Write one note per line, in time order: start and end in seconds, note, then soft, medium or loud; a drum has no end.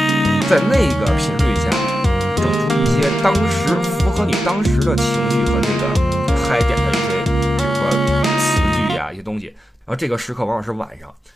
0.00 0.08 C#3 medium
0.00 0.08 G3 medium
0.00 0.09 A#3 medium
0.00 0.43 D#4 loud
0.00 2.39 D#4 medium
0.08 1.01 C#3 medium
0.08 1.01 G3 medium
0.08 1.01 A#3 medium
0.08 1.01 C#4 medium
0.08 closed hi-hat medium
0.25 0.37 G2 medium
0.25 closed hi-hat soft
0.42 0.74 C#4 medium
0.42 snare loud
0.42 closed hi-hat medium
0.58 closed hi-hat soft
0.74 0.98 D#2 medium
0.74 1.04 C#4 medium
0.74 kick medium
0.74 closed hi-hat medium
0.90 closed hi-hat medium
1.07 1.31 D#3 medium
1.07 1.37 A#3 medium
1.07 kick medium
1.07 closed hi-hat medium
1.23 closed hi-hat soft
1.39 1.74 A#3 medium
1.39 kick medium
1.39 closed hi-hat medium
1.56 1.68 D#2 medium
1.56 closed hi-hat soft
1.72 2.06 C4 medium
1.72 snare loud
1.72 closed hi-hat medium
1.88 closed hi-hat soft
2.04 2.29 F#2 medium
2.04 2.39 A#3 medium
2.04 kick medium
2.04 closed hi-hat medium
2.21 closed hi-hat soft
2.37 2.49 F2 loud
2.37 2.60 D#3 medium
2.37 2.60 G#3 medium
2.37 2.69 G#3 medium
2.37 2.60 A#3 medium
2.37 2.60 G4 medium
2.37 closed hi-hat medium
2.53 closed hi-hat soft
2.69 3.62 D#3 medium
2.69 3.62 G#3 medium
2.69 4.61 A#3 medium
2.69 3.62 A#3 medium
2.69 3.62 G4 medium
2.69 closed hi-hat medium
2.86 2.98 A#2 medium
2.86 closed hi-hat soft
3.03 snare loud
3.03 closed hi-hat medium
3.19 closed hi-hat soft
3.35 3.59 F2 medium
3.35 closed hi-hat medium
3.51 closed hi-hat medium
3.67 3.92 F3 medium
3.67 closed hi-hat medium
3.84 closed hi-hat soft
4.00 kick medium
4.00 closed hi-hat medium
4.16 4.29 F2 medium
4.16 closed hi-hat soft
4.33 snare loud
4.33 closed hi-hat medium
4.49 closed hi-hat soft
4.65 5.02 C#2 medium
4.65 5.17 C#3 medium
4.65 5.17 G#3 medium
4.65 5.18 A#3 medium
4.65 5.18 F4 medium
4.65 kick loud
4.65 closed hi-hat medium
4.82 closed hi-hat soft
4.98 5.65 A#3 medium
4.98 closed hi-hat medium
5.14 closed hi-hat soft
5.30 6.23 C#3 medium
5.30 6.23 G#3 medium
5.30 6.23 A#3 medium
5.30 6.23 F4 medium
5.30 closed hi-hat medium
5.46 5.59 C#2 medium
5.46 closed hi-hat soft
5.63 5.98 G#3 medium
5.63 snare loud
5.63 closed hi-hat medium
5.79 closed hi-hat soft
5.95 6.20 F2 medium
5.95 6.28 C4 medium
5.95 kick medium
5.95 closed hi-hat medium
6.12 closed hi-hat medium
6.28 6.53 C#3 medium
6.28 7.22 A#3 medium
6.28 kick medium
6.28 closed hi-hat medium
6.45 closed hi-hat soft
6.61 kick medium
6.61 closed hi-hat medium
6.77 6.90 C#2 medium
6.77 closed hi-hat medium
6.93 snare loud
6.93 closed hi-hat medium
7.10 closed hi-hat soft
7.25 7.63 C#2 medium
7.25 7.78 C#3 medium
7.25 7.78 G#3 medium
7.25 7.78 A#3 medium
7.25 7.60 A#3 medium
7.25 7.79 F4 medium
7.25 kick medium
7.25 closed hi-hat medium
7.42 closed hi-hat soft
7.59 8.26 C#4 loud
7.59 closed hi-hat medium
7.75 closed hi-hat soft
7.91 8.83 C#3 medium
7.91 8.84 G#3 medium
7.91 8.84 A#3 medium
7.91 8.84 F4 medium
7.91 closed hi-hat medium
8.07 8.20 C#2 medium
8.07 closed hi-hat soft
8.24 8.89 D#4 medium
8.24 snare loud
8.24 closed hi-hat medium
8.40 closed hi-hat soft
8.56 8.81 F2 medium
8.56 kick medium
8.56 closed hi-hat medium
8.73 closed hi-hat medium
8.89 9.00 F4 medium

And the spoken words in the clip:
在那个频率下整出一些当时符合你当时的情绪和那个。嗨点的一些，比如说词句呀，一些东西，然后这个时刻往往是晚上，